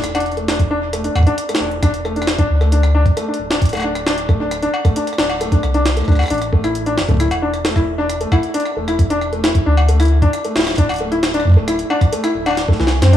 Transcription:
Already playing: E1
0.01 cross-stick, snare, closed hi-hat
0.15 D4, closed hi-hat, cowbell
0.20 closed hi-hat
0.26 closed hi-hat
0.32 closed hi-hat
0.37 A3, closed hi-hat
0.48 D4, snare, closed hi-hat
0.59 kick, closed hi-hat
0.71 D4
0.93 A3, cross-stick, closed hi-hat
1.04 D4, closed hi-hat
1.15 kick, cross-stick, cowbell
1.19 kick
1.23 D4, kick, closed hi-hat
1.38 closed hi-hat
1.49 A3, cross-stick, closed hi-hat
1.55 snare
1.60 E1 D4
1.71 closed hi-hat
1.83 D4, kick, cross-stick, closed hi-hat
1.94 closed hi-hat
2.05 A3, cross-stick
2.16 D4, closed hi-hat
2.22 cross-stick
2.27 snare, closed hi-hat
2.38 D4, kick, closed hi-hat
2.50 D2
2.61 A3, cross-stick
2.72 D4, closed hi-hat
2.83 cross-stick
2.95 D4
3.06 kick, closed hi-hat
3.17 A3, cross-stick, closed hi-hat
3.28 D4
3.34 closed hi-hat
3.39 D1
3.51 D4, snare, closed hi-hat
3.62 kick, closed hi-hat
3.65 closed hi-hat
3.69 cross-stick, closed hi-hat
3.73 A3, cross-stick, closed hi-hat, cowbell
3.75 cross-stick, closed hi-hat, cowbell
3.77 cross-stick, cowbell
3.80 cross-stick, cowbell
3.82 D4, cowbell
3.95 cross-stick, closed hi-hat
4.06 D4, snare
4.18 closed hi-hat
4.29 A3, kick, cross-stick
4.40 D4
4.51 cross-stick, closed hi-hat
4.62 D4, closed hi-hat
4.74 cowbell
4.85 A3, kick, cross-stick, closed hi-hat
4.96 D4, closed hi-hat
5.07 cross-stick, closed hi-hat
5.13 cross-stick
5.18 D1 D4, cross-stick, snare
5.24 cross-stick
5.30 closed hi-hat, cowbell
5.41 A3, cross-stick, closed hi-hat
5.52 D4, kick, closed hi-hat
5.63 C2, cross-stick
5.74 D4, closed hi-hat
5.86 snare, closed hi-hat
5.97 A3, cross-stick, closed hi-hat
6.00 cross-stick
6.04 D2 D4, kick, cross-stick
6.08 cross-stick
6.12 cross-stick
6.15 cross-stick
6.19 cross-stick, closed hi-hat, cowbell
6.21 cross-stick, closed hi-hat
6.24 cross-stick
6.26 cross-stick, closed hi-hat
6.28 A1 D4, cross-stick, closed hi-hat
6.34 closed hi-hat
6.38 cross-stick, closed hi-hat
6.42 closed hi-hat
6.53 A3, kick
6.64 E4, cross-stick, closed hi-hat
6.75 closed hi-hat
6.86 D4, closed hi-hat
6.97 E1, cross-stick, snare
7.09 A3, kick, closed hi-hat
7.11 kick
7.14 kick
7.17 kick
7.20 E4, kick, cross-stick, closed hi-hat
7.23 kick
7.25 kick
7.28 kick, closed hi-hat, cowbell
7.42 D4
7.54 cross-stick, closed hi-hat
7.65 A3, snare, closed hi-hat
7.76 E4, kick, cross-stick
7.98 D4
8.09 cross-stick, closed hi-hat
8.21 A3, closed hi-hat
8.32 E4, kick, cross-stick, cowbell
8.43 closed hi-hat
8.54 D4, closed hi-hat
8.60 closed hi-hat
8.65 cross-stick
8.77 E1 A3
8.88 E4, cross-stick, closed hi-hat
8.99 kick, closed hi-hat
9.10 D4, closed hi-hat
9.21 cross-stick
9.33 A3, closed hi-hat
9.44 E4, cross-stick, snare, closed hi-hat
9.55 kick, closed hi-hat
9.66 D2 D4
9.77 cross-stick, cowbell
9.88 A3, closed hi-hat
10.00 E4, cross-stick, closed hi-hat
10.03 closed hi-hat
10.05 closed hi-hat
10.08 closed hi-hat
10.22 D4, kick, closed hi-hat
10.33 cross-stick, closed hi-hat
10.44 A3, closed hi-hat
10.56 D1 E4, snare
10.59 snare
10.63 cross-stick, snare
10.67 snare, closed hi-hat
10.71 snare
10.74 D4, kick, snare, closed hi-hat
10.89 cross-stick, closed hi-hat, cowbell
10.92 closed hi-hat
10.94 closed hi-hat
10.96 closed hi-hat
10.98 A3, closed hi-hat
11.12 E4, closed hi-hat
11.23 snare, closed hi-hat
11.34 D4, closed hi-hat
11.40 cross-stick
11.45 kick
11.47 kick
11.50 kick
11.52 kick
11.54 A3, kick
11.68 E4, cross-stick, closed hi-hat
11.79 closed hi-hat
11.90 D4, cowbell
12.01 kick, cross-stick, closed hi-hat
12.12 A3, closed hi-hat
12.24 E4, cross-stick, closed hi-hat
12.35 D1
12.46 D4, closed hi-hat, cowbell
12.48 cowbell
12.51 cowbell
12.53 cowbell
12.55 snare, closed hi-hat, cowbell
12.68 A3, kick, snare
12.80 C2 E3, snare
12.87 snare
13.02 F#2 C4, snare, closed hi-hat
13.13 D4, closed hi-hat

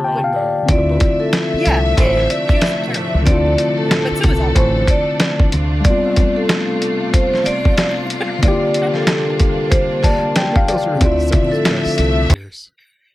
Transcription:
Already playing: D3 A#3 F4 G4 A5
0.04 G5
0.24 F5
0.36 D5
0.63 D3 C4
0.68 D2 C3 F3 A3 D4 E4 F4 D5 E5, kick, closed hi-hat
1.00 kick, closed hi-hat
1.20 A4
1.33 snare, closed hi-hat
1.53 muted fingered electric bass stroke
1.65 C2, closed hi-hat
1.97 A1 C5, kick, closed hi-hat
2.17 snare
2.30 D5, closed hi-hat
2.49 kick
2.61 snare, closed hi-hat
2.94 closed hi-hat
3.14 C#2
3.22 D3 C4 D5
3.26 D2 E4 A4, kick, closed hi-hat
3.32 F4
3.58 closed hi-hat
3.78 A4
3.91 snare, closed hi-hat
4.11 muted fingered electric bass stroke
4.24 C2, kick, closed hi-hat
4.56 A1 C5, kick, closed hi-hat
4.87 D5, kick, closed hi-hat
5.20 snare, closed hi-hat
5.40 kick
5.52 D2 C3 G3 A3 F4, closed hi-hat
5.81 G3 D5
5.85 B3, kick, closed hi-hat
5.90 C4 F4
6.16 kick, closed hi-hat
6.36 A4
6.49 snare, closed hi-hat
6.82 closed hi-hat
7.13 C5, kick, closed hi-hat
7.33 snare
7.45 D5, closed hi-hat
7.65 kick
7.78 snare, closed hi-hat
8.10 closed hi-hat
8.38 D3 A#3
8.43 A#3 D4 E4 D5, kick, closed hi-hat
8.48 F4 G4
8.74 closed hi-hat
8.94 A4, snare
9.07 snare, closed hi-hat
9.40 kick, closed hi-hat
9.70 C5, kick, closed hi-hat
10.04 D5 A5, kick, closed hi-hat
10.36 G5, snare, closed hi-hat
10.56 F5, kick
10.68 D5, closed hi-hat
10.95 D3 C4
11.01 D2 C3 F3 A3 D4 E4 F4 D5 E5, kick, closed hi-hat
11.32 kick, closed hi-hat
11.52 A4
11.65 snare, closed hi-hat
11.85 muted fingered electric bass stroke
11.98 C2, closed hi-hat
12.30 A1, kick, closed hi-hat

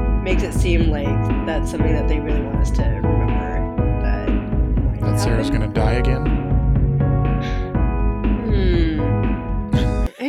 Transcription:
Already playing: E3 G#3 B3 E4 G#4 B4
0.06 G#1, closed hi-hat
0.19 closed hi-hat
0.31 G#1, snare, closed hi-hat
0.55 G#1, kick, closed hi-hat
0.68 G#1, closed hi-hat
0.80 G#1, kick, closed hi-hat
1.05 G#2 B3 E4 G#4 B4, closed hi-hat
1.18 closed hi-hat
1.30 G#1, snare, closed hi-hat
1.55 F#1, closed hi-hat
1.67 closed hi-hat
1.79 G#1 A3 B3 E4 A4 B4, kick, closed hi-hat
2.04 G#1, closed hi-hat
2.17 closed hi-hat
2.29 G#1, snare, closed hi-hat
2.54 G#1 B5, kick, closed hi-hat
2.66 G#1, closed hi-hat
2.79 G#1 A5, kick, closed hi-hat
3.03 G#2 B3 E4 A4 B4 G#5, kick, closed hi-hat
3.16 closed hi-hat
3.28 G#1 F#5, snare, closed hi-hat
3.53 F#1 E5, closed hi-hat
3.65 closed hi-hat
3.78 G#1 D#3 G#3 B3 D#4 G#4 B4, kick, closed hi-hat
4.02 G#1, closed hi-hat
4.15 closed hi-hat
4.27 G#1, snare, closed hi-hat
4.52 G#1, kick, closed hi-hat
4.64 G#1, closed hi-hat
4.77 G#1, kick, closed hi-hat
5.02 G#2 B3 D#4 G#4 B4, closed hi-hat
5.14 closed hi-hat
5.27 G#1, snare, closed hi-hat
5.51 F#1, closed hi-hat
5.64 closed hi-hat
5.76 G#1 C#3 F#3 A#3 C#4 F#4 A#4, kick, closed hi-hat
6.01 G#1, closed hi-hat
6.14 closed hi-hat
6.26 G#1, snare, closed hi-hat
6.50 G#1, kick, closed hi-hat
6.63 G#1, closed hi-hat
6.75 G#1, kick, closed hi-hat
7.00 G#2 A#3 C#4 F#4 C#5, kick, closed hi-hat
7.13 closed hi-hat
7.25 G#1, snare, closed hi-hat
7.50 F#1, closed hi-hat
7.62 closed hi-hat
7.74 G#1 E3 G#3 B3 E4 G#4 B4, kick, closed hi-hat
7.99 G#1, closed hi-hat
8.12 closed hi-hat
8.24 G#1, snare, closed hi-hat
8.49 G#1, kick, closed hi-hat
8.61 G#1, closed hi-hat
8.74 G#1, kick, closed hi-hat
8.98 G#2 B3 E4 G#4 B4, closed hi-hat
9.11 closed hi-hat
9.23 G#1, snare, closed hi-hat
9.48 F#1, closed hi-hat
9.61 closed hi-hat
9.73 G#1 D#3 G#3 B3 D#4 G#4 B4, kick, closed hi-hat
9.98 G#1, closed hi-hat

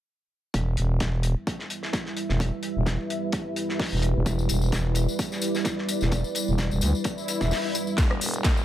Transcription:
0.54 E1 G3 E4 B4 E5, kick, closed hi-hat
0.77 E1, closed hi-hat
1.00 E1, kick, snare, closed hi-hat
1.23 closed hi-hat
1.47 kick, closed hi-hat
1.59 snare
1.70 closed hi-hat
1.83 snare
1.93 kick, snare, closed hi-hat
2.06 snare
2.17 closed hi-hat
2.29 E1, snare
2.40 kick, closed hi-hat
2.63 closed hi-hat
2.76 E1
2.86 kick, snare, closed hi-hat
3.10 closed hi-hat
3.32 kick, closed hi-hat
3.56 closed hi-hat
3.69 snare
3.80 kick, snare, open hi-hat
3.92 E1
4.02 closed hi-hat
4.15 E1
4.26 E1 D5, kick, closed hi-hat, tambourine
4.39 tambourine
4.49 E1, closed hi-hat, tambourine
4.62 tambourine
4.72 E1, kick, snare, closed hi-hat, tambourine
4.95 closed hi-hat, tambourine
5.08 tambourine
5.19 kick, closed hi-hat, tambourine
5.32 snare, tambourine
5.42 closed hi-hat, tambourine
5.55 snare, tambourine
5.65 kick, snare, closed hi-hat, tambourine
5.78 snare
5.89 closed hi-hat, tambourine
6.01 E1, snare, tambourine
6.12 kick, closed hi-hat, tambourine
6.24 tambourine
6.35 closed hi-hat, tambourine
6.48 E1, tambourine
6.58 kick, snare, closed hi-hat, tambourine
6.71 E1, tambourine
6.81 D2, closed hi-hat, tambourine
6.95 tambourine
7.04 kick, closed hi-hat, tambourine, swell
7.18 tambourine
7.28 closed hi-hat, tambourine
7.40 E1, kick, snare, tambourine
7.51 snare, open hi-hat, tambourine
7.75 closed hi-hat, tambourine
7.87 tambourine
7.98 E1 G3 E4 B4 E5, kick, snare, closed hi-hat, tambourine, riser
8.11 cross-stick
8.21 E1, closed hi-hat, open hi-hat, tambourine
8.34 closed hi-hat, tambourine
8.44 E1, kick, snare, closed hi-hat, tambourine
8.57 tambourine

